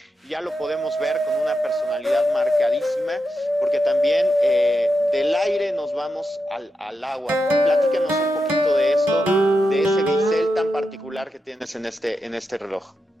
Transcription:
0.48 1.98 D#5 medium
2.04 2.78 D5 medium
2.81 3.28 C5 medium
3.26 3.39 D#5 soft
3.37 6.55 D5 medium
7.28 9.89 C4 medium
7.28 7.49 C5 medium
7.48 8.15 D4 medium
7.48 7.87 D5 medium
7.87 8.07 C5 medium
8.09 8.55 D#4 medium
8.09 8.49 D#5 medium
8.48 10.92 D4 medium
8.48 9.25 D5 medium
9.07 10.06 A3 medium
9.25 9.84 G3 medium
9.25 10.08 G4 medium
9.85 10.06 G3 soft
10.06 10.28 G3 soft
10.06 10.82 A4 medium
10.28 11.25 A3 soft

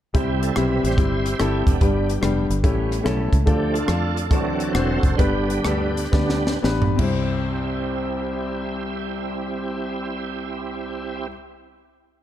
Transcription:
0.14 0.50 C2 medium
0.14 0.80 C3 medium
0.14 0.44 G3 medium
0.14 0.85 G3 soft
0.14 0.45 C4 medium
0.14 0.85 C4 medium
0.14 0.84 E4 medium
0.14 0.45 E4 medium
0.14 0.45 G4 medium
0.14 0.41 G4 medium
0.14 kick loud
0.14 closed hi-hat medium
0.43 0.53 A4 medium
0.43 closed hi-hat medium
0.54 0.80 B1 medium
0.54 0.86 G3 medium
0.54 0.87 C4 medium
0.54 0.87 E4 medium
0.54 0.87 G4 medium
0.54 0.57 C5 medium
0.54 cross-stick medium
0.54 closed hi-hat medium
0.58 0.86 B4 medium
0.84 0.96 A1 medium
0.84 0.98 G3 soft
0.84 0.98 C4 soft
0.84 1.64 E4 medium
0.84 1.64 G4 medium
0.84 1.37 C5 loud
0.84 closed hi-hat medium
0.91 cross-stick soft
0.98 1.33 G1 medium
0.98 1.28 G3 medium
0.98 1.28 C4 medium
0.98 1.28 E4 medium
0.98 1.29 G4 medium
0.98 kick loud
0.98 closed hi-hat medium
1.26 cross-stick soft
1.26 closed hi-hat medium
1.39 1.63 G1 medium
1.39 1.69 G3 medium
1.39 1.69 C4 medium
1.39 1.70 E4 medium
1.39 1.70 A4 medium
1.39 cross-stick medium
1.39 closed hi-hat medium
1.67 1.79 F1 medium
1.67 1.81 B3 medium
1.67 1.81 D4 medium
1.67 2.47 G4 medium
1.67 kick medium
1.67 closed hi-hat medium
1.81 2.17 G1 medium
1.81 2.46 G2 medium
1.81 2.11 G3 medium
1.81 2.13 G3 soft
1.81 2.11 B3 medium
1.81 2.13 B3 soft
1.81 2.12 D4 medium
1.81 2.13 D4 soft
1.81 2.12 G4 medium
1.81 kick loud
1.81 closed hi-hat medium
2.09 closed hi-hat medium
2.21 2.46 F1 medium
2.21 2.52 G3 medium
2.21 2.53 B3 medium
2.21 2.53 D4 medium
2.21 2.53 G4 medium
2.21 cross-stick medium
2.21 closed hi-hat medium
2.50 2.64 G1 medium
2.50 closed hi-hat medium
2.64 2.99 A1 medium
2.64 3.29 A2 medium
2.64 3.30 G3 soft
2.64 2.94 A3 medium
2.64 3.30 B3 soft
2.64 2.94 C#4 medium
2.64 3.31 C#4 soft
2.64 2.94 E4 medium
2.64 2.95 G4 medium
2.64 kick loud
2.64 closed hi-hat medium
2.92 cross-stick soft
2.92 closed hi-hat medium
3.04 3.29 B1 medium
3.04 3.35 A3 medium
3.04 3.35 C#4 medium
3.04 3.35 E4 medium
3.04 3.36 A4 medium
3.04 cross-stick medium
3.04 closed hi-hat medium
3.33 3.45 C#2 medium
3.33 kick medium
3.33 closed hi-hat medium
3.46 3.83 D2 medium
3.46 4.12 D3 medium
3.46 3.79 F3 soft
3.46 3.77 A3 medium
3.46 3.79 A3 soft
3.46 3.77 D4 medium
3.46 3.73 D4 medium
3.46 3.77 F4 medium
3.46 3.75 G4 medium
3.46 3.77 A4 medium
3.46 kick medium
3.46 closed hi-hat medium
3.73 4.27 D4 medium
3.73 4.27 F4 medium
3.73 4.31 A4 medium
3.73 closed hi-hat medium
3.88 4.31 F2 medium
3.88 4.19 A3 medium
3.88 4.19 D4 medium
3.88 4.19 F4 medium
3.88 4.20 A4 medium
3.88 cross-stick medium
3.88 closed hi-hat medium
4.17 closed hi-hat medium
4.30 4.76 D2 medium
4.30 4.99 D3 medium
4.30 5.00 E3 soft
4.30 5.00 F#3 soft
4.30 4.62 C4 medium
4.30 5.00 C4 soft
4.30 4.62 D4 medium
4.30 4.62 F#4 medium
4.30 4.73 F#4 medium
4.30 4.62 A4 medium
4.30 4.73 A4 medium
4.30 4.72 D5 medium
4.30 kick loud
4.30 closed hi-hat medium
4.60 closed hi-hat medium
4.73 4.99 E1 medium
4.73 5.06 C4 medium
4.73 5.06 D4 medium
4.73 5.15 F#4 medium
4.73 5.07 F#4 medium
4.73 5.16 A4 medium
4.73 5.20 C5 medium
4.73 5.07 C5 medium
4.73 cross-stick loud
4.73 closed hi-hat medium
5.03 5.16 F#1 medium
5.03 kick medium
5.03 closed hi-hat medium
5.16 5.58 G1 medium
5.16 5.93 G2 medium
5.16 5.91 D3 soft
5.16 5.92 G3 soft
5.16 5.92 B3 medium
5.16 5.52 B3 medium
5.16 6.59 D4 medium
5.16 5.52 D4 medium
5.16 6.59 G4 medium
5.16 5.52 G4 medium
5.16 6.59 B4 medium
5.16 5.53 B4 medium
5.16 kick loud
5.16 closed hi-hat medium
5.50 closed hi-hat medium
5.65 6.06 D2 medium
5.65 6.00 B3 medium
5.65 6.00 D4 medium
5.65 6.00 G4 medium
5.65 6.00 A4 medium
5.65 cross-stick loud
5.65 closed hi-hat medium
5.97 closed hi-hat medium
6.05 cross-stick soft
6.12 6.56 D2 medium
6.12 6.43 D3 soft
6.12 6.44 G3 soft
6.12 6.49 B3 medium
6.12 6.44 B3 soft
6.12 6.49 D4 medium
6.12 6.50 G4 medium
6.12 6.50 D5 medium
6.12 kick loud
6.12 snare soft
6.29 snare soft
6.47 snare medium
6.62 6.94 A1 medium
6.62 6.98 B3 medium
6.62 6.99 D4 medium
6.62 6.99 G4 medium
6.62 6.99 B4 medium
6.62 snare medium
6.82 floor tom medium
6.96 11.26 C2 medium
6.96 11.27 C2 medium
6.96 11.23 C4 medium
6.96 11.27 C4 medium
6.96 11.26 E4 medium
6.96 11.27 E4 medium
6.96 kick medium
6.96 crash medium
7.01 11.28 G4 medium
7.01 11.30 C5 medium

